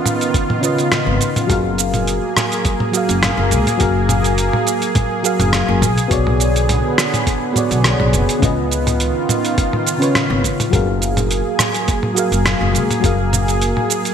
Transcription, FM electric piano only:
0.00 0.58 C#3 medium
0.00 0.59 C#4 medium
0.00 0.59 F4 medium
0.00 0.60 B4 medium
0.00 0.61 D#5 medium
0.60 1.45 C#3 medium
0.60 1.46 C#4 medium
0.60 1.46 F4 medium
0.60 1.47 B4 medium
0.66 1.48 D#5 medium
1.47 2.89 F#3 medium
1.47 2.90 F#4 medium
1.47 2.91 G#4 medium
1.51 2.91 A#4 medium
1.51 2.92 F5 medium
2.92 3.76 F#3 medium
2.92 3.77 F#4 medium
2.92 3.78 G#4 medium
2.96 3.78 A#4 medium
2.96 3.79 F5 medium
3.78 5.20 F#3 medium
3.78 5.21 F#4 medium
3.78 5.21 G#4 medium
3.82 5.22 A#4 medium
3.82 5.23 F5 medium
5.23 5.80 F#3 medium
5.23 5.80 F#4 medium
5.23 5.81 G#4 medium
5.23 5.81 A#4 medium
5.23 5.81 F5 medium
6.08 7.51 B3 medium
6.08 7.51 F#4 medium
6.08 7.52 G#4 medium
6.08 7.53 C#5 medium
6.14 7.53 D5 medium
7.53 8.37 B3 medium
7.53 8.38 F#4 medium
7.53 8.39 G#4 medium
7.57 8.40 C#5 medium
7.57 8.40 D5 medium
8.39 9.82 C#3 medium
8.39 9.82 C#4 medium
8.39 9.83 F4 medium
8.43 9.84 B4 medium
8.43 9.84 D#5 medium
9.98 10.68 C#3 medium
9.98 10.68 C#4 medium
9.98 10.69 F4 medium
9.98 10.70 B4 medium
10.04 10.70 C#5 medium
10.70 12.12 F#3 medium
10.70 12.13 F#4 medium
10.70 12.14 G#4 medium
10.74 12.15 A#4 medium
10.74 12.15 F5 medium
12.14 12.99 F#3 medium
12.14 12.99 F#4 medium
12.14 13.00 G#4 medium
12.18 13.01 A#4 medium
12.18 13.01 F5 medium
13.00 14.13 F#3 medium
13.00 14.13 F#4 medium
13.00 14.13 G#4 medium
13.04 14.13 A#4 medium
13.04 14.13 F5 medium

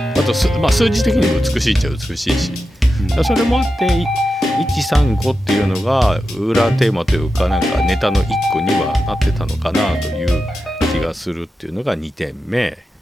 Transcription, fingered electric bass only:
0.00 0.13 A#2 medium
0.16 0.39 G2 medium
0.42 0.66 F2 medium
0.68 0.91 F2 loud
0.95 1.18 C2 medium
1.35 2.14 C2 medium
2.28 2.40 C2 medium
2.41 2.64 F3 medium
2.82 3.05 C2 medium
3.09 3.31 C2 medium
3.48 3.71 C2 medium
4.68 4.80 F2 medium
4.95 5.18 C2 loud
5.21 5.44 G2 medium
5.62 6.41 G2 medium
6.55 6.66 G2 medium
6.68 6.91 C3 medium
7.09 7.31 A#1 medium
7.34 7.57 C2 medium
7.75 7.98 C2 medium
8.95 9.06 A1 medium
9.22 9.44 G#1 loud
9.47 9.70 D#2 medium
9.88 10.67 D#2 medium
10.81 10.92 D#2 medium
10.94 11.06 G#1 medium

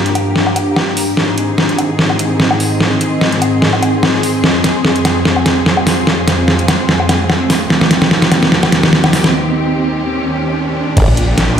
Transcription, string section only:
0.00 1.14 G2 medium
0.00 1.14 F3 medium
0.00 1.14 A#3 medium
0.00 1.14 G4 medium
1.17 4.41 G#2 medium
1.17 4.41 D#3 medium
1.17 10.93 C4 medium
1.17 7.66 G#4 medium
4.44 7.67 F2 medium
4.44 7.67 F3 medium
7.70 10.94 D#2 medium
7.70 10.94 D#3 medium
7.70 10.94 G4 medium
10.97 11.60 A#3 medium
10.97 11.60 D4 medium
10.97 11.60 G4 medium

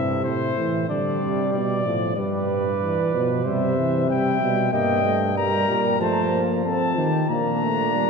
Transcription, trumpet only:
0.00 0.21 E5 medium
0.24 0.88 C5 medium
0.89 1.52 D5 medium
1.53 2.15 D5 medium
2.16 3.28 D5 medium
3.45 4.08 E5 medium
4.10 4.72 G5 medium
4.73 5.36 G5 medium
5.38 6.00 A#5 medium
6.01 6.42 A5 medium
6.65 7.26 A5 medium
7.30 8.10 A#5 medium

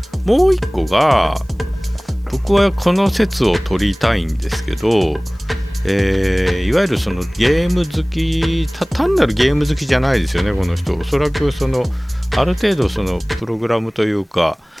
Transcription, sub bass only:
0.38 0.72 A#1 loud
0.76 0.85 A#1 medium
1.11 1.45 A#1 loud
1.49 1.86 G#1 medium
1.84 1.96 A#1 medium
2.33 2.67 A#1 loud
2.71 2.80 A#1 medium
3.06 3.41 A#1 loud
3.44 3.81 G#1 medium
3.79 3.91 A#1 medium
4.28 4.62 A#1 loud
4.67 4.75 A#1 medium
5.01 5.36 A#1 loud
5.40 5.76 G#1 medium
5.75 5.86 A#1 medium
6.23 6.58 A#1 loud
6.62 6.70 A#1 medium
6.96 7.31 A#1 loud
7.35 7.71 G#1 medium
7.70 7.81 A#1 medium
8.18 8.53 A#1 loud
8.57 8.65 A#1 medium
8.92 9.26 A#1 loud
9.30 9.66 G#1 medium
9.65 9.76 A#1 medium
10.13 10.53 A#1 loud
10.52 10.84 F2 medium
10.87 11.21 A#1 loud
11.25 11.62 G#1 medium
11.60 11.71 A#1 medium
12.09 12.43 A#1 loud
12.47 12.56 A#1 medium
12.82 13.16 A#1 loud
13.20 13.40 G#1 medium

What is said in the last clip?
もう一個が僕はこの説を取りたいんですけど、えーいわゆるそのゲーム好きた単なるゲーム好きじゃないですよねこの人。おそらくそのある程度そのプログラムというか